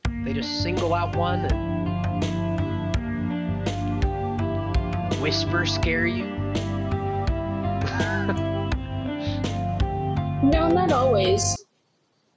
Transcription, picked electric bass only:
\new Staff \with { instrumentName = "Picked electric bass" } { \clef bass \time 4/4 \key g \dorian \tempo 4 = 83 g,,8 r16 g,,16 g,,8 g,,8 g,,8 g,,8 g,,8 g,,8 | g,,8 r16 g,,16 g,,8 g,,8 g,,8 g,,8 g,,8 g,,8 | g,,8 r16 g,,16 g,,8 g,,8 g,,8 g,,8 g,,8 g,,8 | r8. g,,16 g,,8 g,,8 g,,8 g,,8 g,,8 g,,8 | }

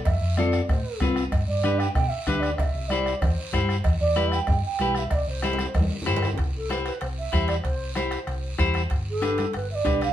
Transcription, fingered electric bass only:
\new Staff \with { instrumentName = "Fingered electric bass" } { \clef bass \time 4/4 \key c \major \tempo 4 = 190 f,8 f,4. a,8 r8 c,4 | g,8 g,4. b,8 r8 d,4 | c,8 c,4. e,8 r8 g,4 | e,8 e,4. g,8 r8 b,,4 |
c,8 c,4. e,8 r8 g,4 | c,2 c,4 e,4 | c,2 c,4 e,4 | g,,2 g,,4 b,,4 | }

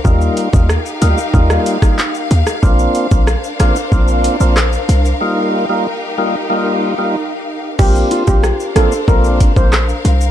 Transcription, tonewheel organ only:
\new Staff \with { instrumentName = "Tonewheel organ" } { \time 4/4 \key bes \major \tempo 4 = 93 <g bes ees' f'>8. <g bes ees' f'>16 r8 <g bes ees' f'>16 r16 <g bes ees' f'>8. <g bes ees' f'>16 r4 | <bes c' d' f'>8. <bes c' d' f'>16 r8 <bes c' d' f'>16 r16 <bes c' d' f'>8. <bes c' d' f'>16 r4 | <g bes ees' f'>8. <g bes ees' f'>16 r8 <g bes ees' f'>16 r16 <g bes ees' f'>8. <g bes ees' f'>16 r4 | <bes c' d' f'>8. <bes c' d' f'>16 r8 <bes c' d' f'>16 r16 <bes c' d' f'>8. <bes c' d' f'>16 r4 | }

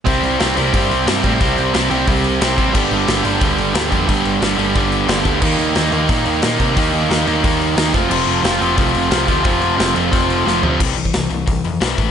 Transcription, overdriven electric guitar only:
\new Staff \with { instrumentName = "Overdriven electric guitar" } { \clef bass \time 4/4 \key f \lydian \tempo 4 = 179 <c g c'>4 <c g c'>8 <c g c'>8 <c g c'>4 <c g c'>8 <c g c'>8 | <c g c'>4 <c g c'>8 <c g c'>8 <c g c'>4 <c g c'>8 <c g c'>8 | <g, d g>4 <g, d g>8 <g, d g>8 <g, d g>4 <g, d g>8 <g, d g>8 | <g, d g>4 <g, d g>8 <g, d g>8 <g, d g>4 <g, d g>8 <g, d g>8 |
<ees bes ees'>4 <ees bes ees'>8 <ees bes ees'>8 <ees bes ees'>4 <ees bes ees'>8 <ees bes ees'>8 | <ees bes ees'>4 <ees bes ees'>8 <ees bes ees'>8 <ees bes ees'>4 <ees bes ees'>8 <f, c f>8 | <f, c f>4 <f, c f>8 <f, c f>8 <f, c f>4 <f, c f>8 <f, c f>8 | <f, c f>4 <f, c f>8 <f, c f>8 <f, c f>4 <f, c f>8 <f, c f>8 |
r1 | }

